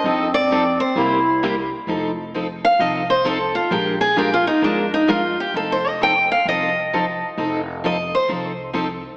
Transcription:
X:1
M:4/4
L:1/8
Q:"Swing" 1/4=131
K:Fmix
V:1 name="Steel-string acoustic guitar"
e d2 c3 z2 | z3 f e c A F | G _A (3G F E D E F G | (3A c e g f e4- |
e2 e c z4 |]
V:2 name="Clarinet"
C4 =E3 z | z8 | z8 | z8 |
z8 |]
V:3 name="Steel-string acoustic guitar"
[F,CEA] z [F,CEA] z [C,G,B,=EG] z [C,G,B,EG] z | [F,CEA] z [F,CEA] z [F,CEA] z [F,CEA] z | [F,_A,DFB] z [F,A,DFB] z [F,A,DFB] z [F,A,DFB] z | [F,CEA] z [F,CEA] z [F,CEA] z [F,CEA] z |
[F,CEA] z [F,CEA] z [F,CEA] z [F,CEA] z |]
V:4 name="Upright bass" clef=bass
F,,4 C,,4 | F,,,4 C,,4 | B,,,4 F,,4 | F,,,4 C,,4 |
F,,,4 C,,4 |]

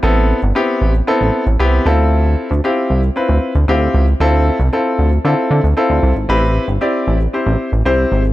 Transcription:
X:1
M:4/4
L:1/16
Q:1/4=115
K:Ddor
V:1 name="Grand piano"
[B,CEA]2 z2 [B,CEG]2 z2 [B,CEA]2 z2 [B,CEG]2 [CEFA]2- | [CEFA]2 z2 [CEFG]2 z2 [CEFB]2 z2 [CEFG]2 z2 | [CEFA]2 z2 [CEFA]2 z2 [CEFA]2 z2 [CEFA]2 z2 | [CEGB]2 z2 [CEGd]2 z2 [CEGc]2 z2 [CEGc]2 z2 |]
V:2 name="Analog synth bass" clef=bass
A,,,3 G,,, z2 A,,,2 z A,,, z A,,, C,,2 D,,2- | D,,3 D,, z2 C,,2 z D,, z D,, D,,2 ^C,,2 | D,,3 C,, z2 D,,2 D, z D, D,, z D,, C,, ^G,,, | A,,,3 G,,, z2 A,,,2 z A,,, z A,,, C,,2 ^G,,,2 |]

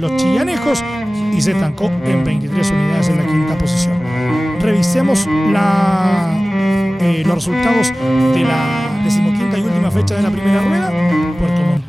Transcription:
X:1
M:4/4
L:1/16
Q:1/4=61
K:Fdor
V:1 name="Cello" clef=bass
C2 B,2 A,2 G, F, C, A, G,2 F, E, F,2 | =B,, E, F,2 G, E, F,2 G, A, G,2 F, G, =B,2 | [C,C]2 B,2 A,2 G, F, G,, A, G,2 F, E, F,2 |]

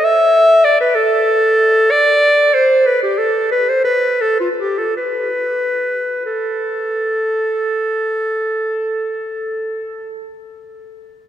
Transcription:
X:1
M:6/8
L:1/16
Q:3/8=51
K:Am
V:1 name="Clarinet"
e4 d B A6 | d4 c2 B G A2 B c | B2 A F G A B6 | A12- |
A12 |]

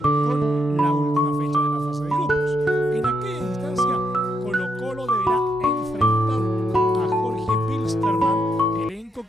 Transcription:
X:1
M:4/4
L:1/16
Q:1/4=81
K:D
V:1 name="Celesta"
d'4 b2 c'2 d'3 b f'2 f'2 | e'4 d'2 e'2 f'3 d' b2 c'2 | d'4 b2 a2 c'3 b b2 c'2 |]
V:2 name="Nylon-string guitar"
D,2 A,2 D8 A2 F2 | B,,2 F,2 B,8 F2 D2 | A,,2 F,2 F4 A,,2 E,2 C4 |]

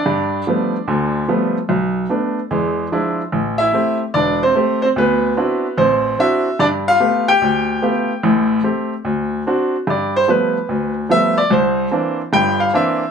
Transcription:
X:1
M:4/4
L:1/8
Q:"Swing" 1/4=147
K:Gmix
V:1 name="Grand piano"
[Dd]6- [Dd] z | z8 | z [Ee]2 z [Dd] [Cc]2 [Cc] | [B,B]4 [Cc]2 e2 |
[Dd] [Ff]2 [Gg]4- [Gg]- | [Gg] z6 z | d c B3 z e d | c3 z g f e2 |]
V:2 name="Grand piano"
G,,2 [F,G,A,B,] z [D,,D,]2 [F,G,A,B,] z | B,,,2 [A,B,D] z [E,,^G,]2 [F,G,DE] z | A,,,2 [A,CG] z E,,,2 [A,CG] z | D,,2 [CDE^F] z A,,,2 [CDEF] z |
G,,2 [A,B,FG] z D,,2 [A,B,FG] z | [A,,,A,,]2 [A,CG] z D,,2 [CD^F] z | G,,2 [F,G,A,B,] z D,,2 [F,G,A,B,] z | C,,2 [E,_B,CD] z [G,,,G,,]2 [E,B,CD] z |]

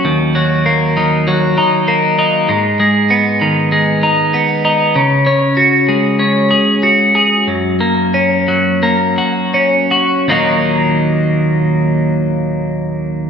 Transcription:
X:1
M:4/4
L:1/8
Q:1/4=96
K:Ebm
V:1 name="Clean electric guitar"
E,, G, B, E, G, E B, E | A,, A, C E, A, E C E | D, D G A, D A G A | G,, B, D G, B, G D G |
[E,,B,,E,G,B,E]8 |]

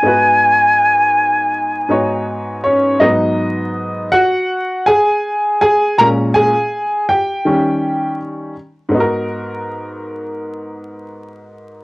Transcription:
X:1
M:4/4
L:1/8
Q:"Swing 16ths" 1/4=81
K:G#m
V:1 name="Flute"
g6- g z | z8 | z8 | z8 |]
V:2 name="Upright piano"
z6 z [Cc] | [Dd]3 [Ff]2 [Gg]2 [Gg] | [Aa] [Gg]2 [=G=g]3 z2 | z8 |]
V:3 name="Upright piano"
[G,,B,DFB]4- [G,,B,DFB] [G,,B,DFc]3 | [G,,F,B,]3 z4 z | [A,,G,C] z3 [D,=G,C]3 z | [G,,B,DFA]8 |]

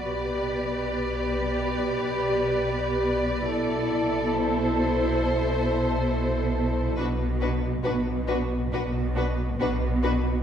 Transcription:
X:1
M:4/4
L:1/8
Q:1/4=69
K:Bphr
V:1 name="Vibraphone"
z4 z d3- | d3 z4 z | z8 |]
V:2 name="Violin section"
d8- | d2 c6 | B B B B B B B B |]
V:3 name="Violin section"
B8 | A8 | F F F F F F F F |]
V:4 name="Viola section"
G8 | E8 | D D D D D D D D |]
V:5 name="Cello section" clef=bass
B,,8 | B,,8 | B,,2 B,,2 B,,2 B,,2 |]
V:6 name="Double bass section" clef=bass
B,,,8 | B,,,8 | B,,,2 B,,,2 B,,,2 B,,,2 |]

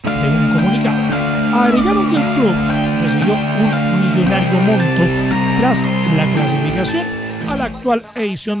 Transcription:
X:1
M:4/4
L:1/16
Q:1/4=114
K:Dm
V:1 name="Lead electric guitar"
f4 g4 f4 d3 z | f4 g4 g4 f3 z | g4 a4 b4 c'4 | g4 a4 g6 z2 |]
V:2 name="Distorted electric guitar" clef=bass
[D,A,D]8 [D,A,D]8 | [D,A,D]8 [D,A,D]8 | [C,G,C]8 [C,G,C]8 | [A,,E,A,]8 [A,,E,A,]8 |]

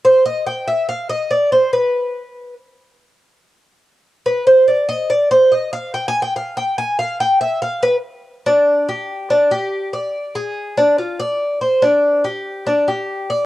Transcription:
X:1
M:4/4
L:1/8
Q:1/4=143
K:Gphr
V:1 name="Cuban tres"
c e g =e f _e d c | =B4 z4 | z4 =B c d e | d c e f (3g a g f g |
a f g =e f =B z2 | D2 G2 D G2 d- | d A2 D F d2 c | D2 G2 D G2 d |]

